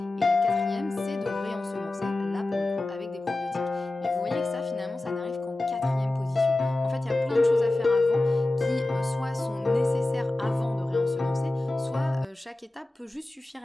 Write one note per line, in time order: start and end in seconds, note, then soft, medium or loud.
0.00 0.47 G3 medium
0.21 0.97 F5 loud
0.48 1.25 G3 medium
0.48 1.24 B4 soft
0.97 2.01 D5 medium
1.25 2.00 G3 medium
1.25 2.78 B4 medium
1.75 2.75 G4 soft
2.01 2.78 G3 medium
2.52 2.78 D5 medium
2.78 3.53 F3 medium
3.27 4.03 G5 loud
3.55 4.29 F3 medium
3.55 7.05 C5 soft
4.04 4.31 F5 medium
4.31 5.05 F3 medium
4.31 5.56 D#5 medium
5.06 5.80 F3 medium
5.60 5.85 F5 medium
5.82 6.59 C3 medium
6.36 7.10 E5 medium
6.59 7.37 C3 medium
7.10 7.23 C5 medium
7.30 8.12 A4 medium
7.35 8.13 C3 medium
7.35 7.83 A#4 medium
7.84 9.38 A#4 loud
8.13 8.88 C3 medium
8.61 11.95 C5 medium
8.89 9.64 C3 medium
9.38 10.41 E4 soft
9.65 10.41 C3 medium
9.65 10.91 A#4 soft
10.42 11.18 C3 medium
10.42 11.67 E4 soft
10.93 11.93 A#4 soft
11.19 11.92 C3 medium
11.68 11.92 E4 soft
11.94 12.25 C3 medium